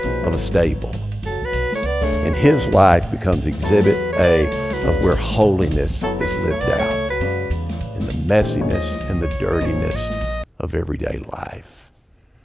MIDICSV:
0, 0, Header, 1, 7, 480
1, 0, Start_track
1, 0, Tempo, 299252
1, 67, Time_signature, 4, 2, 24, 8
1, 16741, End_track
2, 0, Start_track
2, 0, Title_t, "Soprano saxophone"
2, 0, Program_c, 0, 64
2, 0, Note_on_c, 0, 71, 84
2, 532, Note_off_c, 0, 71, 0
2, 2020, Note_on_c, 0, 69, 90
2, 2320, Note_on_c, 0, 71, 107
2, 2344, Note_off_c, 0, 69, 0
2, 2782, Note_off_c, 0, 71, 0
2, 2813, Note_on_c, 0, 73, 96
2, 2988, Note_on_c, 0, 74, 104
2, 3012, Note_off_c, 0, 73, 0
2, 3272, Note_on_c, 0, 73, 99
2, 3296, Note_off_c, 0, 74, 0
2, 3745, Note_on_c, 0, 71, 99
2, 3769, Note_off_c, 0, 73, 0
2, 4395, Note_off_c, 0, 71, 0
2, 5843, Note_on_c, 0, 69, 88
2, 6111, Note_off_c, 0, 69, 0
2, 6157, Note_on_c, 0, 71, 92
2, 6586, Note_off_c, 0, 71, 0
2, 6623, Note_on_c, 0, 73, 96
2, 6781, Note_off_c, 0, 73, 0
2, 6794, Note_on_c, 0, 74, 95
2, 7097, Note_on_c, 0, 73, 92
2, 7121, Note_off_c, 0, 74, 0
2, 7593, Note_on_c, 0, 71, 92
2, 7617, Note_off_c, 0, 73, 0
2, 8237, Note_off_c, 0, 71, 0
2, 9675, Note_on_c, 0, 69, 90
2, 9806, Note_off_c, 0, 69, 0
2, 9959, Note_on_c, 0, 71, 99
2, 10405, Note_off_c, 0, 71, 0
2, 10434, Note_on_c, 0, 73, 99
2, 10597, Note_on_c, 0, 74, 109
2, 10621, Note_off_c, 0, 73, 0
2, 10887, Note_off_c, 0, 74, 0
2, 10896, Note_on_c, 0, 73, 109
2, 11353, Note_off_c, 0, 73, 0
2, 11394, Note_on_c, 0, 71, 95
2, 12012, Note_off_c, 0, 71, 0
2, 14019, Note_on_c, 0, 75, 73
2, 14728, Note_off_c, 0, 75, 0
2, 14794, Note_on_c, 0, 73, 71
2, 15288, Note_on_c, 0, 75, 90
2, 15312, Note_off_c, 0, 73, 0
2, 15483, Note_on_c, 0, 73, 79
2, 15507, Note_off_c, 0, 75, 0
2, 15967, Note_on_c, 0, 75, 98
2, 15992, Note_off_c, 0, 73, 0
2, 16718, Note_off_c, 0, 75, 0
2, 16741, End_track
3, 0, Start_track
3, 0, Title_t, "Upright piano"
3, 0, Program_c, 1, 0
3, 70, Note_on_c, 1, 53, 51
3, 77, Note_on_c, 1, 58, 52
3, 87, Note_on_c, 1, 63, 47
3, 93, Note_on_c, 1, 68, 51
3, 103, Note_on_c, 1, 72, 60
3, 338, Note_off_c, 1, 53, 0
3, 341, Note_off_c, 1, 58, 0
3, 346, Note_off_c, 1, 63, 0
3, 349, Note_off_c, 1, 68, 0
3, 354, Note_off_c, 1, 72, 0
3, 356, Note_on_c, 1, 54, 59
3, 364, Note_on_c, 1, 59, 56
3, 369, Note_on_c, 1, 64, 55
3, 375, Note_on_c, 1, 69, 53
3, 384, Note_on_c, 1, 73, 69
3, 1393, Note_off_c, 1, 54, 0
3, 1397, Note_off_c, 1, 59, 0
3, 1399, Note_off_c, 1, 64, 0
3, 1403, Note_off_c, 1, 69, 0
3, 1407, Note_off_c, 1, 73, 0
3, 3226, Note_on_c, 1, 57, 68
3, 3238, Note_on_c, 1, 62, 60
3, 3243, Note_on_c, 1, 68, 57
3, 3248, Note_on_c, 1, 73, 58
3, 3254, Note_on_c, 1, 76, 69
3, 3398, Note_off_c, 1, 57, 0
3, 3404, Note_off_c, 1, 62, 0
3, 3406, Note_off_c, 1, 68, 0
3, 3409, Note_off_c, 1, 73, 0
3, 3412, Note_off_c, 1, 76, 0
3, 3898, Note_on_c, 1, 56, 60
3, 3903, Note_on_c, 1, 49, 53
3, 3911, Note_on_c, 1, 66, 55
3, 3914, Note_on_c, 1, 71, 52
3, 3929, Note_on_c, 1, 74, 66
3, 4620, Note_off_c, 1, 56, 0
3, 4622, Note_off_c, 1, 49, 0
3, 4626, Note_off_c, 1, 66, 0
3, 4628, Note_off_c, 1, 71, 0
3, 4635, Note_off_c, 1, 74, 0
3, 5810, Note_on_c, 1, 54, 68
3, 5814, Note_on_c, 1, 59, 59
3, 5821, Note_on_c, 1, 64, 57
3, 5826, Note_on_c, 1, 69, 57
3, 5835, Note_on_c, 1, 73, 63
3, 6534, Note_off_c, 1, 54, 0
3, 6536, Note_off_c, 1, 59, 0
3, 6540, Note_off_c, 1, 64, 0
3, 6543, Note_off_c, 1, 69, 0
3, 6547, Note_off_c, 1, 73, 0
3, 7740, Note_on_c, 1, 56, 69
3, 7751, Note_on_c, 1, 49, 58
3, 7754, Note_on_c, 1, 66, 60
3, 7757, Note_on_c, 1, 71, 60
3, 7768, Note_on_c, 1, 74, 68
3, 9071, Note_off_c, 1, 56, 0
3, 9076, Note_off_c, 1, 49, 0
3, 9078, Note_off_c, 1, 66, 0
3, 9079, Note_off_c, 1, 71, 0
3, 9085, Note_off_c, 1, 74, 0
3, 9645, Note_on_c, 1, 54, 72
3, 9653, Note_on_c, 1, 59, 65
3, 9668, Note_on_c, 1, 64, 60
3, 9675, Note_on_c, 1, 69, 66
3, 9678, Note_on_c, 1, 73, 75
3, 10984, Note_off_c, 1, 54, 0
3, 10988, Note_off_c, 1, 59, 0
3, 10995, Note_off_c, 1, 64, 0
3, 10999, Note_off_c, 1, 69, 0
3, 11000, Note_off_c, 1, 73, 0
3, 11563, Note_on_c, 1, 56, 55
3, 11574, Note_on_c, 1, 49, 56
3, 11579, Note_on_c, 1, 66, 54
3, 11588, Note_on_c, 1, 71, 55
3, 11595, Note_on_c, 1, 74, 65
3, 12904, Note_off_c, 1, 56, 0
3, 12910, Note_off_c, 1, 49, 0
3, 12912, Note_off_c, 1, 66, 0
3, 12917, Note_off_c, 1, 71, 0
3, 12920, Note_off_c, 1, 74, 0
3, 13485, Note_on_c, 1, 52, 55
3, 13493, Note_on_c, 1, 57, 54
3, 13503, Note_on_c, 1, 62, 49
3, 13506, Note_on_c, 1, 67, 52
3, 13517, Note_on_c, 1, 72, 58
3, 13763, Note_off_c, 1, 52, 0
3, 13767, Note_off_c, 1, 57, 0
3, 13772, Note_off_c, 1, 62, 0
3, 13774, Note_off_c, 1, 67, 0
3, 13779, Note_off_c, 1, 72, 0
3, 13780, Note_on_c, 1, 53, 62
3, 13789, Note_on_c, 1, 58, 54
3, 13800, Note_on_c, 1, 63, 58
3, 13811, Note_on_c, 1, 68, 57
3, 13815, Note_on_c, 1, 73, 72
3, 14825, Note_off_c, 1, 53, 0
3, 14830, Note_off_c, 1, 58, 0
3, 14835, Note_off_c, 1, 63, 0
3, 14841, Note_off_c, 1, 68, 0
3, 14842, Note_off_c, 1, 73, 0
3, 15409, Note_on_c, 1, 53, 56
3, 15416, Note_on_c, 1, 58, 51
3, 15424, Note_on_c, 1, 63, 51
3, 15429, Note_on_c, 1, 68, 54
3, 15437, Note_on_c, 1, 73, 59
3, 16741, Note_off_c, 1, 53, 0
3, 16741, Note_off_c, 1, 58, 0
3, 16741, Note_off_c, 1, 63, 0
3, 16741, Note_off_c, 1, 68, 0
3, 16741, Note_off_c, 1, 73, 0
3, 16741, End_track
4, 0, Start_track
4, 0, Title_t, "Trombone"
4, 0, Program_c, 2, 57
4, 0, Note_on_c, 2, 54, 70
4, 512, Note_off_c, 2, 54, 0
4, 2008, Note_on_c, 2, 54, 74
4, 2310, Note_off_c, 2, 54, 0
4, 2310, Note_on_c, 2, 54, 76
4, 2777, Note_off_c, 2, 54, 0
4, 2783, Note_on_c, 2, 57, 77
4, 2951, Note_on_c, 2, 59, 77
4, 2975, Note_off_c, 2, 57, 0
4, 3257, Note_on_c, 2, 57, 86
4, 3281, Note_off_c, 2, 59, 0
4, 3736, Note_on_c, 2, 54, 74
4, 3760, Note_off_c, 2, 57, 0
4, 4390, Note_off_c, 2, 54, 0
4, 5840, Note_on_c, 2, 54, 78
4, 6109, Note_off_c, 2, 54, 0
4, 6149, Note_on_c, 2, 54, 73
4, 6582, Note_off_c, 2, 54, 0
4, 6617, Note_on_c, 2, 57, 80
4, 6778, Note_off_c, 2, 57, 0
4, 6800, Note_on_c, 2, 59, 79
4, 7092, Note_on_c, 2, 57, 90
4, 7116, Note_off_c, 2, 59, 0
4, 7583, Note_on_c, 2, 54, 75
4, 7607, Note_off_c, 2, 57, 0
4, 8232, Note_off_c, 2, 54, 0
4, 9667, Note_on_c, 2, 54, 78
4, 9799, Note_off_c, 2, 54, 0
4, 9951, Note_on_c, 2, 54, 77
4, 10401, Note_off_c, 2, 54, 0
4, 10425, Note_on_c, 2, 57, 89
4, 10603, Note_on_c, 2, 59, 89
4, 10627, Note_off_c, 2, 57, 0
4, 10881, Note_off_c, 2, 59, 0
4, 10891, Note_on_c, 2, 57, 94
4, 11350, Note_off_c, 2, 57, 0
4, 11376, Note_on_c, 2, 54, 69
4, 12002, Note_off_c, 2, 54, 0
4, 16741, End_track
5, 0, Start_track
5, 0, Title_t, "Upright bass"
5, 0, Program_c, 3, 32
5, 61, Note_on_c, 3, 35, 81
5, 529, Note_off_c, 3, 35, 0
5, 540, Note_on_c, 3, 32, 84
5, 1009, Note_off_c, 3, 32, 0
5, 1025, Note_on_c, 3, 33, 81
5, 1485, Note_off_c, 3, 33, 0
5, 1494, Note_on_c, 3, 32, 89
5, 1959, Note_off_c, 3, 32, 0
5, 1969, Note_on_c, 3, 30, 83
5, 2255, Note_off_c, 3, 30, 0
5, 2443, Note_on_c, 3, 35, 80
5, 2731, Note_off_c, 3, 35, 0
5, 2926, Note_on_c, 3, 37, 81
5, 3395, Note_off_c, 3, 37, 0
5, 3404, Note_on_c, 3, 38, 85
5, 3879, Note_off_c, 3, 38, 0
5, 3888, Note_on_c, 3, 40, 73
5, 4357, Note_off_c, 3, 40, 0
5, 4367, Note_on_c, 3, 42, 86
5, 4840, Note_off_c, 3, 42, 0
5, 4852, Note_on_c, 3, 45, 85
5, 5316, Note_off_c, 3, 45, 0
5, 5326, Note_on_c, 3, 44, 81
5, 5796, Note_off_c, 3, 44, 0
5, 5805, Note_on_c, 3, 42, 77
5, 6275, Note_off_c, 3, 42, 0
5, 6285, Note_on_c, 3, 40, 81
5, 6754, Note_off_c, 3, 40, 0
5, 6763, Note_on_c, 3, 38, 82
5, 7237, Note_off_c, 3, 38, 0
5, 7255, Note_on_c, 3, 37, 95
5, 7717, Note_off_c, 3, 37, 0
5, 7727, Note_on_c, 3, 35, 73
5, 8199, Note_off_c, 3, 35, 0
5, 8208, Note_on_c, 3, 33, 91
5, 8679, Note_off_c, 3, 33, 0
5, 8686, Note_on_c, 3, 35, 88
5, 9146, Note_off_c, 3, 35, 0
5, 9156, Note_on_c, 3, 32, 85
5, 9633, Note_off_c, 3, 32, 0
5, 9648, Note_on_c, 3, 30, 85
5, 10119, Note_off_c, 3, 30, 0
5, 10130, Note_on_c, 3, 33, 86
5, 10592, Note_off_c, 3, 33, 0
5, 10602, Note_on_c, 3, 35, 82
5, 10888, Note_off_c, 3, 35, 0
5, 11073, Note_on_c, 3, 37, 89
5, 11534, Note_off_c, 3, 37, 0
5, 11544, Note_on_c, 3, 42, 80
5, 12018, Note_off_c, 3, 42, 0
5, 12028, Note_on_c, 3, 40, 84
5, 12506, Note_off_c, 3, 40, 0
5, 12516, Note_on_c, 3, 45, 80
5, 12990, Note_off_c, 3, 45, 0
5, 13000, Note_on_c, 3, 49, 84
5, 13288, Note_off_c, 3, 49, 0
5, 13485, Note_on_c, 3, 46, 83
5, 13951, Note_off_c, 3, 46, 0
5, 13961, Note_on_c, 3, 39, 75
5, 14428, Note_off_c, 3, 39, 0
5, 14438, Note_on_c, 3, 37, 76
5, 14907, Note_off_c, 3, 37, 0
5, 14917, Note_on_c, 3, 34, 85
5, 15397, Note_off_c, 3, 34, 0
5, 15413, Note_on_c, 3, 32, 80
5, 15886, Note_off_c, 3, 32, 0
5, 15899, Note_on_c, 3, 33, 83
5, 16369, Note_off_c, 3, 33, 0
5, 16379, Note_on_c, 3, 34, 82
5, 16741, Note_off_c, 3, 34, 0
5, 16741, End_track
6, 0, Start_track
6, 0, Title_t, "Muted upright bass strokes"
6, 2267, Note_on_c, 9, 29, 39
6, 2427, Note_off_c, 9, 29, 0
6, 2746, Note_on_c, 9, 29, 37
6, 2906, Note_off_c, 9, 29, 0
6, 10899, Note_on_c, 9, 29, 39
6, 11060, Note_off_c, 9, 29, 0
6, 13307, Note_on_c, 9, 29, 37
6, 13467, Note_off_c, 9, 29, 0
6, 16741, End_track
7, 0, Start_track
7, 0, Title_t, "Drums"
7, 47, Note_on_c, 9, 51, 54
7, 207, Note_off_c, 9, 51, 0
7, 524, Note_on_c, 9, 44, 56
7, 524, Note_on_c, 9, 51, 55
7, 684, Note_off_c, 9, 44, 0
7, 684, Note_off_c, 9, 51, 0
7, 820, Note_on_c, 9, 51, 44
7, 827, Note_on_c, 9, 38, 34
7, 981, Note_off_c, 9, 51, 0
7, 987, Note_off_c, 9, 38, 0
7, 1003, Note_on_c, 9, 51, 65
7, 1164, Note_off_c, 9, 51, 0
7, 1308, Note_on_c, 9, 51, 44
7, 1468, Note_off_c, 9, 51, 0
7, 1490, Note_on_c, 9, 44, 63
7, 1490, Note_on_c, 9, 51, 65
7, 1650, Note_off_c, 9, 44, 0
7, 1650, Note_off_c, 9, 51, 0
7, 1790, Note_on_c, 9, 51, 48
7, 1950, Note_off_c, 9, 51, 0
7, 1974, Note_on_c, 9, 51, 59
7, 2134, Note_off_c, 9, 51, 0
7, 2277, Note_on_c, 9, 36, 51
7, 2438, Note_off_c, 9, 36, 0
7, 2456, Note_on_c, 9, 44, 47
7, 2456, Note_on_c, 9, 51, 65
7, 2616, Note_off_c, 9, 44, 0
7, 2616, Note_off_c, 9, 51, 0
7, 2763, Note_on_c, 9, 38, 54
7, 2923, Note_off_c, 9, 38, 0
7, 2933, Note_on_c, 9, 51, 62
7, 3093, Note_off_c, 9, 51, 0
7, 3234, Note_on_c, 9, 49, 81
7, 3235, Note_on_c, 9, 36, 85
7, 3395, Note_off_c, 9, 36, 0
7, 3395, Note_off_c, 9, 49, 0
7, 3410, Note_on_c, 9, 44, 59
7, 3571, Note_off_c, 9, 44, 0
7, 3715, Note_on_c, 9, 36, 65
7, 3875, Note_off_c, 9, 36, 0
7, 3885, Note_on_c, 9, 51, 52
7, 4045, Note_off_c, 9, 51, 0
7, 4193, Note_on_c, 9, 36, 60
7, 4354, Note_off_c, 9, 36, 0
7, 4366, Note_on_c, 9, 44, 48
7, 4366, Note_on_c, 9, 51, 62
7, 4372, Note_on_c, 9, 38, 32
7, 4526, Note_off_c, 9, 44, 0
7, 4526, Note_off_c, 9, 51, 0
7, 4533, Note_off_c, 9, 38, 0
7, 4678, Note_on_c, 9, 36, 55
7, 4839, Note_off_c, 9, 36, 0
7, 4855, Note_on_c, 9, 51, 60
7, 5015, Note_off_c, 9, 51, 0
7, 5331, Note_on_c, 9, 44, 55
7, 5331, Note_on_c, 9, 51, 72
7, 5491, Note_off_c, 9, 44, 0
7, 5491, Note_off_c, 9, 51, 0
7, 5633, Note_on_c, 9, 38, 44
7, 5793, Note_off_c, 9, 38, 0
7, 5810, Note_on_c, 9, 51, 65
7, 5971, Note_off_c, 9, 51, 0
7, 6109, Note_on_c, 9, 51, 69
7, 6116, Note_on_c, 9, 38, 79
7, 6270, Note_off_c, 9, 51, 0
7, 6276, Note_off_c, 9, 38, 0
7, 6293, Note_on_c, 9, 44, 57
7, 6453, Note_off_c, 9, 44, 0
7, 6776, Note_on_c, 9, 51, 62
7, 6937, Note_off_c, 9, 51, 0
7, 7245, Note_on_c, 9, 44, 58
7, 7245, Note_on_c, 9, 51, 75
7, 7406, Note_off_c, 9, 44, 0
7, 7406, Note_off_c, 9, 51, 0
7, 7541, Note_on_c, 9, 51, 51
7, 7547, Note_on_c, 9, 38, 56
7, 7701, Note_off_c, 9, 51, 0
7, 7708, Note_off_c, 9, 38, 0
7, 7723, Note_on_c, 9, 51, 55
7, 7883, Note_off_c, 9, 51, 0
7, 8033, Note_on_c, 9, 38, 47
7, 8193, Note_off_c, 9, 38, 0
7, 8207, Note_on_c, 9, 44, 46
7, 8207, Note_on_c, 9, 51, 64
7, 8367, Note_off_c, 9, 44, 0
7, 8367, Note_off_c, 9, 51, 0
7, 8516, Note_on_c, 9, 38, 50
7, 8677, Note_off_c, 9, 38, 0
7, 8684, Note_on_c, 9, 51, 67
7, 8845, Note_off_c, 9, 51, 0
7, 8993, Note_on_c, 9, 38, 58
7, 9153, Note_off_c, 9, 38, 0
7, 9160, Note_on_c, 9, 44, 58
7, 9160, Note_on_c, 9, 51, 75
7, 9321, Note_off_c, 9, 44, 0
7, 9321, Note_off_c, 9, 51, 0
7, 9469, Note_on_c, 9, 36, 65
7, 9629, Note_off_c, 9, 36, 0
7, 9639, Note_on_c, 9, 51, 60
7, 9800, Note_off_c, 9, 51, 0
7, 10112, Note_on_c, 9, 44, 43
7, 10112, Note_on_c, 9, 51, 61
7, 10273, Note_off_c, 9, 44, 0
7, 10273, Note_off_c, 9, 51, 0
7, 10598, Note_on_c, 9, 51, 60
7, 10758, Note_off_c, 9, 51, 0
7, 10900, Note_on_c, 9, 38, 42
7, 11061, Note_off_c, 9, 38, 0
7, 11080, Note_on_c, 9, 44, 58
7, 11080, Note_on_c, 9, 51, 75
7, 11240, Note_off_c, 9, 44, 0
7, 11240, Note_off_c, 9, 51, 0
7, 11564, Note_on_c, 9, 51, 58
7, 11724, Note_off_c, 9, 51, 0
7, 12044, Note_on_c, 9, 44, 56
7, 12044, Note_on_c, 9, 51, 64
7, 12204, Note_off_c, 9, 44, 0
7, 12204, Note_off_c, 9, 51, 0
7, 12338, Note_on_c, 9, 51, 47
7, 12344, Note_on_c, 9, 38, 49
7, 12498, Note_off_c, 9, 51, 0
7, 12504, Note_off_c, 9, 38, 0
7, 12519, Note_on_c, 9, 51, 58
7, 12679, Note_off_c, 9, 51, 0
7, 12826, Note_on_c, 9, 38, 50
7, 12986, Note_off_c, 9, 38, 0
7, 12993, Note_on_c, 9, 44, 67
7, 12993, Note_on_c, 9, 51, 74
7, 13154, Note_off_c, 9, 44, 0
7, 13154, Note_off_c, 9, 51, 0
7, 13291, Note_on_c, 9, 51, 52
7, 13452, Note_off_c, 9, 51, 0
7, 13473, Note_on_c, 9, 51, 52
7, 13634, Note_off_c, 9, 51, 0
7, 13956, Note_on_c, 9, 44, 51
7, 13956, Note_on_c, 9, 51, 56
7, 14117, Note_off_c, 9, 44, 0
7, 14117, Note_off_c, 9, 51, 0
7, 14128, Note_on_c, 9, 38, 27
7, 14288, Note_off_c, 9, 38, 0
7, 14293, Note_on_c, 9, 38, 42
7, 14446, Note_on_c, 9, 51, 61
7, 14453, Note_off_c, 9, 38, 0
7, 14606, Note_off_c, 9, 51, 0
7, 14931, Note_on_c, 9, 44, 58
7, 14931, Note_on_c, 9, 51, 68
7, 15091, Note_off_c, 9, 44, 0
7, 15091, Note_off_c, 9, 51, 0
7, 15411, Note_on_c, 9, 51, 62
7, 15572, Note_off_c, 9, 51, 0
7, 15896, Note_on_c, 9, 44, 55
7, 15896, Note_on_c, 9, 51, 58
7, 16057, Note_off_c, 9, 44, 0
7, 16057, Note_off_c, 9, 51, 0
7, 16201, Note_on_c, 9, 38, 46
7, 16362, Note_off_c, 9, 38, 0
7, 16373, Note_on_c, 9, 51, 64
7, 16533, Note_off_c, 9, 51, 0
7, 16741, End_track
0, 0, End_of_file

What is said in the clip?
of a stable. And his life becomes exhibit A of where holiness is lived out in the messiness and the dirtiness of everyday life.